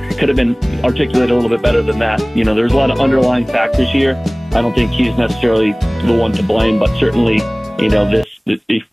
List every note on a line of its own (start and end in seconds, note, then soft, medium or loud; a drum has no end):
0.00 0.40 G1 medium
0.00 0.10 D4 medium
0.00 1.11 B4 medium
0.10 0.61 G3 soft
0.10 0.62 B3 soft
0.10 0.63 D4 medium
0.10 0.63 G4 medium
0.10 snare medium
0.10 closed hi-hat medium
0.36 kick medium
0.36 closed hi-hat medium
0.62 1.44 D2 medium
0.62 1.14 G2 medium
0.62 1.14 D3 medium
0.62 1.12 G3 medium
0.62 1.13 B3 medium
0.62 1.15 D4 medium
0.62 1.15 G4 medium
0.62 kick medium
0.62 closed hi-hat medium
0.88 closed hi-hat medium
1.13 1.65 G3 medium
1.13 1.65 B3 medium
1.13 1.65 D4 medium
1.13 1.68 G4 medium
1.13 1.67 G4 medium
1.13 snare loud
1.13 closed hi-hat medium
1.40 closed hi-hat medium
1.65 2.47 D2 medium
1.65 1.92 D3 medium
1.65 1.92 A3 medium
1.65 1.91 D4 medium
1.65 1.90 F#4 medium
1.65 2.18 A4 medium
1.65 kick loud
1.65 closed hi-hat medium
1.91 2.17 A3 soft
1.91 2.18 D4 soft
1.91 2.18 F#4 medium
1.91 closed hi-hat medium
2.17 2.44 D3 medium
2.17 2.44 A3 medium
2.17 2.44 D4 medium
2.17 2.42 F#4 medium
2.17 2.67 A4 medium
2.17 snare loud
2.17 closed hi-hat medium
2.43 2.69 A3 soft
2.43 2.70 D4 soft
2.43 2.70 F#4 soft
2.43 kick medium
2.43 closed hi-hat medium
2.69 3.51 A1 medium
2.69 3.19 D3 medium
2.69 3.20 A3 medium
2.69 3.21 D4 medium
2.69 3.22 F#4 medium
2.69 2.95 B4 medium
2.69 kick loud
2.69 closed hi-hat medium
2.96 3.48 C#5 medium
2.96 closed hi-hat medium
3.20 3.47 D3 soft
3.20 3.48 A3 medium
3.20 3.47 D4 medium
3.20 3.45 F#4 medium
3.20 snare loud
3.20 closed hi-hat medium
3.46 3.73 A3 soft
3.46 3.74 D4 soft
3.46 3.73 F#4 soft
3.46 3.74 D5 medium
3.46 closed hi-hat medium
3.72 3.99 E2 medium
3.72 4.55 E2 medium
3.72 4.00 B2 medium
3.72 4.00 E3 medium
3.72 3.99 G#3 medium
3.72 3.98 B3 medium
3.72 3.97 E4 medium
3.72 4.54 E5 medium
3.72 kick loud
3.72 closed hi-hat medium
3.98 4.23 E3 soft
3.98 4.24 G#3 soft
3.98 4.25 B3 medium
3.98 4.25 E4 soft
3.98 closed hi-hat medium
4.24 4.51 E3 medium
4.24 4.52 G#3 medium
4.24 4.51 B3 soft
4.24 4.49 E4 medium
4.24 snare loud
4.24 closed hi-hat medium
4.51 4.76 E3 soft
4.51 4.77 G#3 soft
4.51 4.77 B3 soft
4.51 4.77 E4 soft
4.51 5.26 B4 medium
4.51 kick medium
4.51 closed hi-hat medium
4.76 5.59 B1 medium
4.76 5.29 E2 medium
4.76 5.29 B2 medium
4.76 5.27 E3 medium
4.76 5.28 G#3 medium
4.76 5.29 B3 medium
4.76 5.30 E4 medium
4.76 kick loud
4.76 closed hi-hat medium
5.04 closed hi-hat medium
5.28 5.80 E3 medium
5.28 5.81 G#3 medium
5.28 5.82 B3 medium
5.28 5.81 E4 medium
5.28 5.42 F#5 medium
5.28 snare medium
5.28 closed hi-hat medium
5.43 5.55 C#5 medium
5.56 5.68 B4 medium
5.56 closed hi-hat medium
5.70 5.81 F#5 medium
5.80 6.07 E2 medium
5.80 6.63 E2 medium
5.80 6.08 B2 medium
5.80 6.08 E3 medium
5.80 6.07 G#3 loud
5.80 6.07 B3 medium
5.80 6.05 E4 loud
5.80 5.94 C#5 medium
5.80 kick loud
5.80 closed hi-hat medium
5.95 6.07 B4 medium
6.04 6.34 B3 medium
6.04 6.33 E4 medium
6.04 6.07 A#4 medium
6.08 6.32 E3 soft
6.08 6.33 G#3 medium
6.08 6.46 B4 medium
6.08 closed hi-hat medium
6.33 6.59 E3 medium
6.33 6.59 G#3 medium
6.33 6.58 B3 medium
6.33 6.57 E4 medium
6.33 snare loud
6.33 closed hi-hat medium
6.58 6.85 E3 soft
6.58 6.86 G#3 soft
6.58 6.86 B3 soft
6.58 6.85 E4 soft
6.58 7.13 C#5 medium
6.58 kick medium
6.58 closed hi-hat medium
6.85 7.67 B1 medium
6.85 7.37 E2 medium
6.85 7.38 B2 medium
6.85 7.36 E3 medium
6.85 7.37 G#3 medium
6.85 7.39 B3 medium
6.85 7.39 E4 medium
6.85 kick loud
6.85 closed hi-hat medium
7.12 7.26 G#4 medium
7.12 closed hi-hat medium
7.27 7.39 B4 medium
7.37 7.89 E3 medium
7.37 7.90 G#3 medium
7.37 7.91 B3 medium
7.37 7.91 E4 medium
7.37 7.79 C#5 medium
7.37 snare loud
7.37 closed hi-hat medium
7.64 closed hi-hat medium
7.79 7.91 B4 medium
7.89 8.23 B1 medium
7.89 8.15 B2 medium
7.89 8.16 D#3 medium
7.89 8.16 A3 medium
7.89 8.15 B3 medium
7.89 8.14 F#4 medium
7.89 8.23 D#5 medium
7.89 kick loud
7.89 closed hi-hat medium
8.15 8.23 A3 soft
8.15 8.23 B3 medium
8.15 8.23 F#4 medium
8.15 closed hi-hat medium